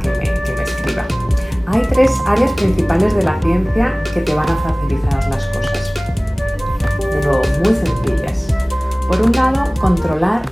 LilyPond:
<<
  \new Staff \with { instrumentName = "Flute" } { \time 4/4 \key bes \lydian \tempo 4 = 142 d''8 d''2 c''8 d''8 r8 | e''8 c''4. e''8 d''8 c''8 bes'8 | c''8 d''4. c''4. a'8 | f''8 d''4. f''8 e''8 d''8 c''8 |
d''8 d''2 c''8 d''8 r8 | e''8 c''4. e''8 d''8 c''8 bes'8 | }
  \new Staff \with { instrumentName = "808-style bass" } { \clef bass \time 4/4 \key bes \lydian bes,,2~ bes,,8 bes,8 bes,,8 bes,,8 | c,2~ c,8 c,8 c,8 e,8 | a,,2~ a,,8 a,,16 a,,16 a,,8 a,,8 | d,,2 a,,8 d,8 d,,4 |
bes,,2~ bes,,8 bes,8 bes,,8 bes,,8 | c,2~ c,8 c,8 c,8 e,8 | }
  \new DrumStaff \with { instrumentName = "Drums" } \drummode { \time 4/4 <hh bd>16 hh16 hh16 hh16 hh16 hh16 <hho sn>16 hh16 <hh sn>16 hh16 <hh bd sn>16 hh16 <hh bd>16 hh16 <hh bd>8 | <hh bd>16 hh16 hh16 hh16 hh16 hh16 sn16 hh16 <hh sn>16 hh16 <hh bd>16 hh16 <hh bd>16 hh16 hh8 | bd4 r8 sn8 sn8 <bd sn>16 bd16 bd8 bd8 | <hh bd>16 hh16 hh16 hh16 hh16 hh16 sn16 hh16 <hh sn>16 hh16 <hh bd>16 hh16 <hh bd>16 hh16 hh8 |
<hh bd>16 hh16 hh16 hh16 hh16 hh16 <hho sn>16 hh16 <hh sn>16 hh16 <hh bd sn>16 hh16 <hh bd>16 hh16 <hh bd>8 | <hh bd>16 hh16 hh16 hh16 hh16 hh16 sn16 hh16 <hh sn>16 hh16 <hh bd>16 hh16 <hh bd>16 hh16 hh8 | }
>>